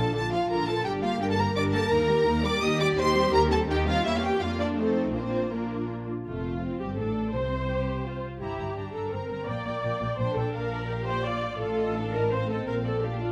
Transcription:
Already playing: A#1 F3 D4 F4 A4 A5
0.14 A#1 D3 D4 F4 A4 A5
0.31 F3 F4 F5
0.48 A#1 D3 D4 A#4 A#5
0.67 F3 F4 A4 A5
0.84 G1 G3 D4 G4 G5
1.02 A#3 F4 G4 F5
1.20 G1 G3 D4 G4 A#4 G5
1.30 A4 A5
1.38 A#3 G4 A#4 A#5
1.56 G1 G3 D4 D5 D6
1.73 A#3 G4 A4 A5
1.91 D#2 A#3 D#4 A#4 A#5
2.10 G3 G4
2.27 D#2 A#3 D#4
2.44 G3 G4 D5 D6
2.62 D#2 A#3 D#4 G4 D#5 D#6
2.80 G3 G4 D5 D6
2.98 D#2 D#3 D#4 C5 C6
3.15 G3 C4
3.33 D#2 D#3 D#4 A#4 A#5
3.51 G3 C4 A4 A5
3.70 D#2 D#3 D#4 G4 G5
3.87 G3 C4 F4 F5
4.05 E2 A#3 C#4 E4 G4 E5
4.16 F4 F5
4.22 G4 G5
4.40 F2 A#3 D4 F4 F5
4.60 D4 D5
4.77 A3 C4 D#4 A4 C5
5.14 A#1 A#3 C4 D4 F4 C5
5.51 A#3 D4 A#4
6.27 F1 F2 A3 F4
6.64 C4
6.80 G1 G2 G4
6.98 A1 A2 D4 A4
7.33 C2 C3 C4 C5
7.70 G4
8.06 F4
8.39 G1 G2 E4 G4 A#5
8.58 G1 G2 A#5
8.77 G1 G2 D4 A#5
8.93 G1 G2 A4 A#5
9.11 G1 G2 C4 A#4 A#5
9.29 G1 G2 A#5
9.47 A#1 A#2 A#3 D5 G5
9.65 A#1 A#2 G5
9.83 A#1 A#2 G5
10.00 A#1 A#2 G5
10.18 A#1 A#2 D4 C5 G5
10.36 A#1 A#2 A4 G5
10.53 A#1 A#2 A#4 F5
10.73 D5
10.89 G4 F5
11.06 C5 D5
11.24 F4 D5 F5
11.42 D5
11.60 A1 A2 A4 F5
11.78 D#5
11.96 D4 F5
12.14 A#4 D#5
12.32 C4 C5 F5
12.50 A4 D#5
12.67 A#1 A#2 A#4 F5
12.85 A4 D5
13.02 D4 G4 F5
13.21 F4 D5

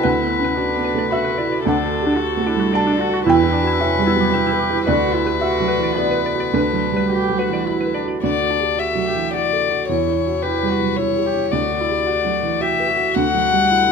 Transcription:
Already playing: E4 F#4 B4
0.03 D2 B4 F#5
0.21 B3
0.39 C#4
0.44 B4
0.56 D4 F#4
0.75 B3
0.84 B4
0.94 A3
0.98 D5
1.11 F#4 E5 B5
1.25 B4
1.29 B4
1.38 E4 D5
1.47 F#4
1.52 D5
1.65 D2 D4 A4 F#5
1.83 F#4
2.01 G4
2.06 D4
2.17 F#4
2.37 A3
2.46 D4 E4
2.55 G3
2.60 F#4
2.72 D4 F#4 D5 A5
2.87 D4
2.91 D5
3.00 F#4
3.09 F#4
3.14 F#4
3.26 E2 E4 B4 G5
3.43 E4
3.53 D4
3.62 F#4
3.67 E4
3.79 C#4 E4 E5
3.98 G3
4.05 B3 E4
4.16 F#3
4.20 G4
4.33 E4 G4 E5
4.47 E4
4.53 B4
4.60 G4
4.70 E4 G4
4.86 D2 F#4 B4 D5
5.07 F#4
5.14 E4
5.24 G4 B4
5.41 F#4 E5
5.60 F#3
5.68 B4
5.78 E3
5.83 D5
5.97 B3 F#4 D5 B5
6.11 B4
6.16 B4
6.26 D5
6.35 F#4
6.40 D5
6.53 D2 D4 B4
6.73 F#3
6.92 G3
6.97 B4
7.10 F#4 G4
7.30 F#3
7.38 F#4 B4
7.50 E3 D5
7.67 E4 F#4 B5
7.81 B4
7.87 B4
7.94 D4 D5
8.05 F#4 D5
8.23 D2 F#4 D5
8.41 F#4
8.50 D4
8.60 G4
8.78 F#4 E5
8.95 F#3
9.06 G4
9.15 E3
9.33 F#4 D5
9.53 A4
9.71 F#4
9.88 E2 E4 C#5
10.07 E4
10.26 F#4
10.42 E4 G4 B4
10.63 G3
10.70 F#4
10.80 F#3
10.96 E4 C#5
11.17 G4
11.26 G4
11.34 E4
11.51 D2 F#4 D5
11.72 F#4
11.80 E4
11.89 G4
12.07 F#4
12.25 F#3
12.43 E3
12.60 F#4 G4 E5
12.80 B4
12.89 F#4
12.97 F#4
13.15 D2 F#5
13.34 F#3
13.52 G3
13.71 E4 F#4

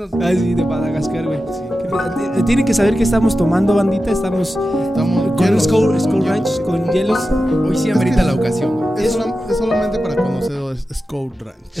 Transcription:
0.13 D#2
0.36 A#2
0.58 C#4
0.78 D#4
1.03 F#4
1.26 C#5
1.47 F#4
1.71 C#5
1.92 F#4 C#6 D#6
1.99 F#6
2.16 C#4
2.37 A#2
2.58 C#4
2.81 D#2
3.02 A#2
3.23 C#4
3.43 D#4
3.67 G4
3.87 C#5
4.09 G4
4.32 C#5
4.55 G4
4.73 C#4
4.95 A#2
5.17 C#4
5.39 G#2
5.61 D#3
5.82 C4
6.04 D#4
6.26 F#4
6.45 C5
6.67 F#4
6.88 C5
7.09 F#4 C6 D#6
7.15 F#6
7.31 C4
7.51 D#3
7.74 C4
7.95 B2
8.16 F#3
8.38 A#3
8.61 D#4
8.81 F#4
9.05 A#4
9.25 F#4
9.50 A#4
9.71 F#4 D#5
9.95 A#3
10.17 F#3 B4
10.41 A#3

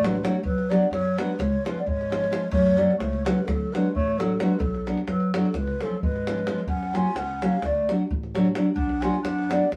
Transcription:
Already playing: A1
0.03 F#3 G#3 A3 D4 F#4 B4, davul high
0.15 davul high
0.23 F#3 A3 D4 F#4 C#5, davul high
0.43 B1 F#3 B4, davul low
0.58 davul high
0.70 F#3 B3 D4 F#4 D5, davul high
0.82 davul high
0.91 F#2 F#3 C#5, davul high
1.05 davul high
1.18 F#3 G#3 B3 D4 F#4 B4, davul high
1.38 C#2 G#3 C#5, davul high, davul low
1.65 F3 G#3 C#4 F4 B4, davul high
1.79 B3 D5
1.86 G#1 G#3 C#5, davul low
2.01 davul high
2.10 F3 G#3 C#4 F4, davul high
2.24 davul high
2.30 F3 G#3 C#4 F4, davul high
2.51 F#2 A3 C#5, davul low
2.67 davul high
2.77 F#3 A3 B3 C#4 F#4 D5
2.91 davul high
2.97 C#2 A3 C#5, davul high
3.13 davul high
3.24 F#3 G#3 A3 C#4 F#4 B4, davul high
3.45 D2 F#3 A4, davul high, davul low
3.73 F#3 G#3 A3 D4 F#4 B4, davul high
3.95 A1 A3 C#5, davul low
4.08 davul high
4.19 F#3 A3 D4 F#4 A4, davul high
4.39 F#3 G#3 A3 D4 F#4 B4, davul high
4.59 B1 F#3 A4, davul low
4.75 davul high
4.86 F#3 B3 D4 F#4, davul high
4.97 davul high
5.07 F#2 F#3 B4, davul high
5.20 davul high
5.34 F#3 B3 D4 F#4 A4, davul high
5.45 davul high
5.54 C#2 G#3 B4, davul high, davul low
5.67 davul high
5.81 F3 F#3 G#3 C#4 A4, davul high
5.85 F4
6.02 G#1 G#3 B4, davul low
6.16 davul high
6.27 F3 G#3 C#4 F4, davul high
6.38 davul high
6.47 F3 G#3 C#4 F4, davul high
6.58 davul high
6.67 F#2 C#4 F#5, davul low
6.83 davul high
6.93 F#3 A3 C#4 F4 F#4 G#5, davul high
7.06 davul high
7.15 C#2 C#4 F#5, davul high
7.29 davul high
7.42 F#3 A3 C#4 F#4 F5, davul high
7.62 D2 A3 D5, davul high, davul low
7.89 F#3 A3 D4 F#4, davul high
8.11 A1, davul low
8.23 davul high
8.35 F#3 A3 D4 F#4, davul high
8.45 davul high
8.55 F#3 A3 D4 F#4, davul high
8.75 B1 D4 F#5, davul low
8.89 davul high
9.02 F#3 B3 D4 F4 F#4 G#5, davul high
9.14 davul high
9.22 F#2 D4 F#5, davul high
9.39 davul high
9.49 F#3 B3 D4 F#4 D5, davul high
9.71 C#2 G#3, davul high, davul low

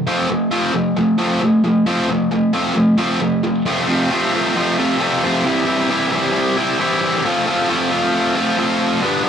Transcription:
0.07 F3 A3 C4
0.29 F3 A3
0.51 F3 A3 C4
0.73 F3 A3
0.97 F3 A3
1.18 F3 A3 C4
1.41 F3 A3
1.64 F3 A3
1.86 F3 A3 C4
2.10 F3 A3
2.31 F3 A3
2.53 F3 A3 C4
2.75 F3 A3
2.98 F3 A3 C4
3.20 F3 A3
3.43 F3 A3
3.65 F2 C3 F3 A3 C4 F4
3.88 F2 C3 F3 A3 C4 F4
4.11 F2 C3 F3 A3 C4 F4
4.34 F2 C3 F3 A3 C4 F4
4.56 F2 C3 F3 A3 C4 F4
4.78 F2 C3 F3 A3 C4 F4
5.00 F2 C3 F3 A3 C4 F4
5.23 F2 C3 F3 A3 C4 F4
5.44 C3 E3 G3 C4 E4
5.67 G3 C4 E4
5.89 C3 E3 G3 C4 E4
6.13 G3 C4 E4
6.57 G3 C4 E4
6.79 E3 G3 C4 E4
7.25 F3 A3 C4 F4
7.46 A3 C4 F4
7.68 F3 A3 C4 F4
7.91 A3 C4 F4
8.36 A3 C4 F4
8.58 F3 A3 C4 F4
9.01 G2 D3 G3 B3 D4
9.23 G3 B3 D4

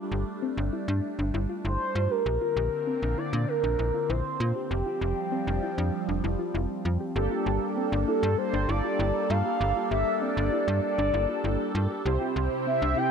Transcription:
Already playing: G3 A3 D4
0.12 G1 G4
0.42 C4
0.57 G1 D4
0.73 E4
0.88 G2 D4
1.19 G1 D4
1.34 G1 E4
1.49 F4
1.65 G1 E4 C5
1.95 G2 F4
2.11 G4 A#4
2.26 A#1 D3 A#3 C4 G4
2.41 F4
2.57 A#1 G4
2.87 C4
3.02 A#1 D4
3.18 E4 D5
3.33 A#2 D4
3.48 A#4
3.64 A#1 D4
3.79 A#1 E4
3.94 F4
4.10 A#1 E4 C5
4.40 A#2 F4
4.55 G4
4.71 F1 F3 G3 G4
4.86 F4
5.01 F1 G4
5.32 C4
5.47 F1 D4
5.63 E4
5.78 F2 D4
6.09 F1 D4
6.24 F1 E4
6.39 F4
6.54 F1 E4
6.85 F2 F4
7.00 G4
7.16 G1 G3 A#3 D4 G4 A4
7.31 F4
7.46 G1 G4
7.77 C4
7.92 G1 D4
8.08 E4 A4
8.23 G2 D4
8.38 C5
8.54 G1 D4
8.69 G1 E4 D5
8.84 F4
8.99 G1 E4
9.30 G2 F4 F5
9.45 G4
9.61 G1 G4
9.76 F4
9.91 G1 G4 E5
10.22 C4 D5
10.37 G1 D4
10.52 E4
10.68 G2 D4
10.83 D5
10.98 G1 D4
11.14 G1 E4
11.29 F4
11.44 G1 E4
11.75 G2 F4
11.90 G4
12.05 C2 C3 C4 E4 G4 C5
12.21 F4
12.36 C2 G4
12.67 C4 E5
12.82 C2 D4
12.97 E4 G5

